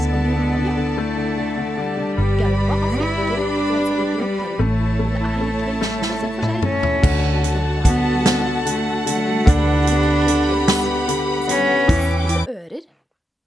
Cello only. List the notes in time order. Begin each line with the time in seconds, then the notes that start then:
Already playing: B3
0.98 A3
1.79 G3
3.01 E4
3.41 D4
4.22 G3
4.61 A3
6.64 C#4
7.86 B3
8.67 A3
9.07 A3
9.48 D4
11.49 C#4